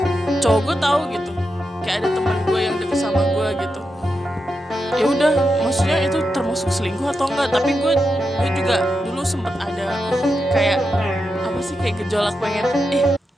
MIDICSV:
0, 0, Header, 1, 4, 480
1, 0, Start_track
1, 0, Key_signature, -1, "major"
1, 0, Tempo, 445765
1, 515, Time_signature, 3, 2, 24, 8
1, 3870, Tempo, 437318
1, 7710, Tempo, 428878
1, 11070, Tempo, 421053
1, 14577, End_track
2, 0, Start_track
2, 0, Title_t, "Sitar"
2, 0, Program_c, 0, 104
2, 53, Note_on_c, 0, 65, 89
2, 290, Note_on_c, 0, 61, 70
2, 291, Note_off_c, 0, 65, 0
2, 518, Note_off_c, 0, 61, 0
2, 522, Note_on_c, 0, 60, 75
2, 756, Note_on_c, 0, 65, 34
2, 980, Note_off_c, 0, 65, 0
2, 995, Note_on_c, 0, 65, 34
2, 1199, Note_off_c, 0, 60, 0
2, 1220, Note_off_c, 0, 65, 0
2, 1252, Note_on_c, 0, 65, 34
2, 1465, Note_off_c, 0, 65, 0
2, 1478, Note_on_c, 0, 65, 35
2, 1702, Note_off_c, 0, 65, 0
2, 1728, Note_on_c, 0, 65, 35
2, 1940, Note_off_c, 0, 65, 0
2, 1953, Note_on_c, 0, 65, 36
2, 2179, Note_off_c, 0, 65, 0
2, 2194, Note_on_c, 0, 66, 89
2, 2427, Note_off_c, 0, 66, 0
2, 2431, Note_on_c, 0, 65, 83
2, 2657, Note_off_c, 0, 65, 0
2, 2662, Note_on_c, 0, 66, 96
2, 2892, Note_off_c, 0, 66, 0
2, 2901, Note_on_c, 0, 65, 85
2, 3131, Note_off_c, 0, 65, 0
2, 3138, Note_on_c, 0, 61, 73
2, 3380, Note_off_c, 0, 61, 0
2, 3384, Note_on_c, 0, 60, 67
2, 4064, Note_off_c, 0, 60, 0
2, 4359, Note_on_c, 0, 65, 38
2, 4582, Note_off_c, 0, 65, 0
2, 4840, Note_on_c, 0, 65, 39
2, 5063, Note_off_c, 0, 65, 0
2, 5083, Note_on_c, 0, 65, 33
2, 5086, Note_on_c, 0, 57, 81
2, 5304, Note_off_c, 0, 65, 0
2, 5323, Note_off_c, 0, 57, 0
2, 5327, Note_on_c, 0, 59, 87
2, 5447, Note_off_c, 0, 59, 0
2, 5453, Note_on_c, 0, 61, 89
2, 5559, Note_on_c, 0, 65, 35
2, 5783, Note_off_c, 0, 65, 0
2, 5800, Note_on_c, 0, 65, 36
2, 5818, Note_off_c, 0, 61, 0
2, 5820, Note_on_c, 0, 60, 92
2, 6023, Note_off_c, 0, 65, 0
2, 6036, Note_on_c, 0, 65, 33
2, 6057, Note_off_c, 0, 60, 0
2, 6064, Note_on_c, 0, 57, 80
2, 6261, Note_off_c, 0, 65, 0
2, 6298, Note_off_c, 0, 57, 0
2, 6305, Note_on_c, 0, 54, 82
2, 6965, Note_off_c, 0, 54, 0
2, 7237, Note_on_c, 0, 65, 38
2, 7453, Note_off_c, 0, 65, 0
2, 7466, Note_on_c, 0, 65, 40
2, 7690, Note_off_c, 0, 65, 0
2, 7721, Note_on_c, 0, 65, 38
2, 7941, Note_off_c, 0, 65, 0
2, 7941, Note_on_c, 0, 57, 89
2, 8171, Note_off_c, 0, 57, 0
2, 8189, Note_on_c, 0, 59, 98
2, 8315, Note_off_c, 0, 59, 0
2, 8319, Note_on_c, 0, 61, 96
2, 8679, Note_off_c, 0, 61, 0
2, 8683, Note_on_c, 0, 60, 98
2, 8928, Note_off_c, 0, 60, 0
2, 8939, Note_on_c, 0, 57, 81
2, 9176, Note_off_c, 0, 57, 0
2, 9177, Note_on_c, 0, 54, 79
2, 9418, Note_on_c, 0, 65, 41
2, 9632, Note_off_c, 0, 65, 0
2, 9644, Note_on_c, 0, 65, 38
2, 9843, Note_off_c, 0, 54, 0
2, 9864, Note_off_c, 0, 65, 0
2, 9880, Note_on_c, 0, 65, 40
2, 10102, Note_off_c, 0, 65, 0
2, 10358, Note_on_c, 0, 65, 36
2, 10579, Note_off_c, 0, 65, 0
2, 10599, Note_on_c, 0, 65, 42
2, 10819, Note_off_c, 0, 65, 0
2, 10847, Note_on_c, 0, 57, 89
2, 11085, Note_off_c, 0, 57, 0
2, 11091, Note_on_c, 0, 59, 94
2, 11205, Note_off_c, 0, 59, 0
2, 11223, Note_on_c, 0, 61, 97
2, 11581, Note_off_c, 0, 61, 0
2, 11593, Note_on_c, 0, 60, 90
2, 11800, Note_off_c, 0, 60, 0
2, 11837, Note_on_c, 0, 57, 87
2, 12042, Note_off_c, 0, 57, 0
2, 12074, Note_on_c, 0, 54, 76
2, 12524, Note_on_c, 0, 65, 38
2, 12732, Note_off_c, 0, 54, 0
2, 12745, Note_off_c, 0, 65, 0
2, 12764, Note_on_c, 0, 65, 38
2, 12985, Note_off_c, 0, 65, 0
2, 13006, Note_on_c, 0, 65, 39
2, 13226, Note_off_c, 0, 65, 0
2, 13254, Note_on_c, 0, 65, 35
2, 13470, Note_off_c, 0, 65, 0
2, 13505, Note_on_c, 0, 65, 38
2, 13715, Note_off_c, 0, 65, 0
2, 13723, Note_on_c, 0, 57, 84
2, 13958, Note_off_c, 0, 57, 0
2, 13963, Note_on_c, 0, 59, 95
2, 14074, Note_off_c, 0, 59, 0
2, 14079, Note_on_c, 0, 61, 93
2, 14415, Note_off_c, 0, 61, 0
2, 14419, Note_on_c, 0, 60, 95
2, 14577, Note_off_c, 0, 60, 0
2, 14577, End_track
3, 0, Start_track
3, 0, Title_t, "Tanpura"
3, 0, Program_c, 1, 104
3, 0, Note_on_c, 1, 41, 57
3, 0, Note_on_c, 1, 48, 62
3, 0, Note_on_c, 1, 53, 56
3, 142, Note_off_c, 1, 53, 0
3, 142, Note_on_c, 1, 53, 52
3, 751, Note_off_c, 1, 53, 0
3, 751, Note_on_c, 1, 53, 59
3, 1356, Note_off_c, 1, 41, 0
3, 1360, Note_on_c, 1, 41, 61
3, 1954, Note_off_c, 1, 48, 0
3, 1958, Note_on_c, 1, 48, 61
3, 2565, Note_off_c, 1, 53, 0
3, 2565, Note_on_c, 1, 53, 58
3, 3163, Note_off_c, 1, 53, 0
3, 3163, Note_on_c, 1, 53, 57
3, 3752, Note_off_c, 1, 41, 0
3, 3756, Note_on_c, 1, 41, 57
3, 4349, Note_off_c, 1, 48, 0
3, 4353, Note_on_c, 1, 48, 57
3, 4957, Note_off_c, 1, 53, 0
3, 4957, Note_on_c, 1, 53, 55
3, 5567, Note_off_c, 1, 53, 0
3, 5567, Note_on_c, 1, 53, 58
3, 6140, Note_off_c, 1, 41, 0
3, 6144, Note_on_c, 1, 41, 57
3, 6272, Note_off_c, 1, 48, 0
3, 6276, Note_on_c, 1, 48, 67
3, 6874, Note_off_c, 1, 53, 0
3, 6874, Note_on_c, 1, 53, 61
3, 7460, Note_off_c, 1, 53, 0
3, 7460, Note_on_c, 1, 53, 58
3, 8064, Note_off_c, 1, 41, 0
3, 8069, Note_on_c, 1, 41, 60
3, 8678, Note_off_c, 1, 48, 0
3, 8683, Note_on_c, 1, 48, 61
3, 9282, Note_off_c, 1, 53, 0
3, 9282, Note_on_c, 1, 53, 64
3, 9877, Note_off_c, 1, 53, 0
3, 9877, Note_on_c, 1, 53, 67
3, 10475, Note_off_c, 1, 41, 0
3, 10479, Note_on_c, 1, 41, 61
3, 11055, Note_off_c, 1, 48, 0
3, 11059, Note_on_c, 1, 48, 60
3, 11672, Note_off_c, 1, 53, 0
3, 11672, Note_on_c, 1, 53, 58
3, 12271, Note_off_c, 1, 53, 0
3, 12271, Note_on_c, 1, 53, 63
3, 12861, Note_off_c, 1, 41, 0
3, 12866, Note_on_c, 1, 41, 66
3, 13462, Note_off_c, 1, 48, 0
3, 13466, Note_on_c, 1, 48, 60
3, 14074, Note_off_c, 1, 53, 0
3, 14074, Note_on_c, 1, 53, 65
3, 14577, Note_off_c, 1, 41, 0
3, 14577, Note_off_c, 1, 48, 0
3, 14577, Note_off_c, 1, 53, 0
3, 14577, End_track
4, 0, Start_track
4, 0, Title_t, "Tabla"
4, 27, Note_on_c, 9, 63, 73
4, 27, Note_on_c, 9, 64, 64
4, 134, Note_off_c, 9, 63, 0
4, 134, Note_off_c, 9, 64, 0
4, 511, Note_on_c, 9, 63, 99
4, 511, Note_on_c, 9, 64, 87
4, 619, Note_off_c, 9, 63, 0
4, 619, Note_off_c, 9, 64, 0
4, 995, Note_on_c, 9, 60, 78
4, 1103, Note_off_c, 9, 60, 0
4, 1237, Note_on_c, 9, 60, 57
4, 1344, Note_off_c, 9, 60, 0
4, 1476, Note_on_c, 9, 63, 72
4, 1476, Note_on_c, 9, 64, 66
4, 1584, Note_off_c, 9, 63, 0
4, 1584, Note_off_c, 9, 64, 0
4, 1718, Note_on_c, 9, 60, 57
4, 1826, Note_off_c, 9, 60, 0
4, 1961, Note_on_c, 9, 63, 70
4, 2068, Note_off_c, 9, 63, 0
4, 2195, Note_on_c, 9, 60, 61
4, 2303, Note_off_c, 9, 60, 0
4, 2432, Note_on_c, 9, 60, 75
4, 2432, Note_on_c, 9, 64, 72
4, 2540, Note_off_c, 9, 60, 0
4, 2540, Note_off_c, 9, 64, 0
4, 2678, Note_on_c, 9, 62, 55
4, 2786, Note_off_c, 9, 62, 0
4, 2918, Note_on_c, 9, 62, 69
4, 3026, Note_off_c, 9, 62, 0
4, 3041, Note_on_c, 9, 62, 56
4, 3149, Note_off_c, 9, 62, 0
4, 3155, Note_on_c, 9, 37, 57
4, 3262, Note_off_c, 9, 37, 0
4, 3274, Note_on_c, 9, 62, 52
4, 3382, Note_off_c, 9, 62, 0
4, 3390, Note_on_c, 9, 63, 101
4, 3390, Note_on_c, 9, 64, 92
4, 3498, Note_off_c, 9, 63, 0
4, 3498, Note_off_c, 9, 64, 0
4, 3864, Note_on_c, 9, 60, 76
4, 3973, Note_off_c, 9, 60, 0
4, 4347, Note_on_c, 9, 63, 75
4, 4347, Note_on_c, 9, 64, 65
4, 4457, Note_off_c, 9, 63, 0
4, 4457, Note_off_c, 9, 64, 0
4, 4592, Note_on_c, 9, 60, 59
4, 4702, Note_off_c, 9, 60, 0
4, 4723, Note_on_c, 9, 37, 57
4, 4833, Note_off_c, 9, 37, 0
4, 4843, Note_on_c, 9, 63, 80
4, 4952, Note_off_c, 9, 63, 0
4, 5324, Note_on_c, 9, 60, 76
4, 5434, Note_off_c, 9, 60, 0
4, 5801, Note_on_c, 9, 63, 71
4, 5801, Note_on_c, 9, 64, 64
4, 5911, Note_off_c, 9, 63, 0
4, 5911, Note_off_c, 9, 64, 0
4, 6277, Note_on_c, 9, 63, 108
4, 6277, Note_on_c, 9, 64, 96
4, 6386, Note_off_c, 9, 63, 0
4, 6386, Note_off_c, 9, 64, 0
4, 6762, Note_on_c, 9, 62, 86
4, 6872, Note_off_c, 9, 62, 0
4, 6882, Note_on_c, 9, 62, 62
4, 6992, Note_off_c, 9, 62, 0
4, 7002, Note_on_c, 9, 37, 64
4, 7112, Note_off_c, 9, 37, 0
4, 7125, Note_on_c, 9, 62, 62
4, 7235, Note_off_c, 9, 62, 0
4, 7241, Note_on_c, 9, 63, 78
4, 7241, Note_on_c, 9, 64, 71
4, 7350, Note_off_c, 9, 63, 0
4, 7350, Note_off_c, 9, 64, 0
4, 7714, Note_on_c, 9, 63, 78
4, 7826, Note_off_c, 9, 63, 0
4, 8196, Note_on_c, 9, 60, 89
4, 8308, Note_off_c, 9, 60, 0
4, 8679, Note_on_c, 9, 63, 81
4, 8679, Note_on_c, 9, 64, 70
4, 8791, Note_off_c, 9, 63, 0
4, 8791, Note_off_c, 9, 64, 0
4, 9156, Note_on_c, 9, 63, 111
4, 9156, Note_on_c, 9, 64, 98
4, 9268, Note_off_c, 9, 63, 0
4, 9268, Note_off_c, 9, 64, 0
4, 9632, Note_on_c, 9, 60, 82
4, 9744, Note_off_c, 9, 60, 0
4, 10109, Note_on_c, 9, 63, 76
4, 10109, Note_on_c, 9, 64, 74
4, 10221, Note_off_c, 9, 63, 0
4, 10221, Note_off_c, 9, 64, 0
4, 10347, Note_on_c, 9, 60, 60
4, 10459, Note_off_c, 9, 60, 0
4, 10463, Note_on_c, 9, 37, 60
4, 10575, Note_off_c, 9, 37, 0
4, 10587, Note_on_c, 9, 63, 84
4, 10699, Note_off_c, 9, 63, 0
4, 10824, Note_on_c, 9, 60, 62
4, 10936, Note_off_c, 9, 60, 0
4, 11061, Note_on_c, 9, 62, 80
4, 11175, Note_off_c, 9, 62, 0
4, 11187, Note_on_c, 9, 62, 63
4, 11301, Note_off_c, 9, 62, 0
4, 11307, Note_on_c, 9, 37, 58
4, 11421, Note_off_c, 9, 37, 0
4, 11421, Note_on_c, 9, 62, 61
4, 11535, Note_off_c, 9, 62, 0
4, 11540, Note_on_c, 9, 63, 76
4, 11540, Note_on_c, 9, 64, 71
4, 11654, Note_off_c, 9, 63, 0
4, 11654, Note_off_c, 9, 64, 0
4, 12023, Note_on_c, 9, 63, 115
4, 12023, Note_on_c, 9, 64, 88
4, 12137, Note_off_c, 9, 63, 0
4, 12137, Note_off_c, 9, 64, 0
4, 12507, Note_on_c, 9, 62, 87
4, 12621, Note_off_c, 9, 62, 0
4, 12630, Note_on_c, 9, 62, 55
4, 12744, Note_off_c, 9, 62, 0
4, 12751, Note_on_c, 9, 37, 62
4, 12865, Note_off_c, 9, 37, 0
4, 12875, Note_on_c, 9, 62, 61
4, 12989, Note_off_c, 9, 62, 0
4, 13006, Note_on_c, 9, 63, 82
4, 13006, Note_on_c, 9, 64, 70
4, 13120, Note_off_c, 9, 63, 0
4, 13120, Note_off_c, 9, 64, 0
4, 13480, Note_on_c, 9, 63, 85
4, 13594, Note_off_c, 9, 63, 0
4, 13961, Note_on_c, 9, 60, 83
4, 14075, Note_off_c, 9, 60, 0
4, 14437, Note_on_c, 9, 63, 82
4, 14437, Note_on_c, 9, 64, 69
4, 14551, Note_off_c, 9, 63, 0
4, 14551, Note_off_c, 9, 64, 0
4, 14577, End_track
0, 0, End_of_file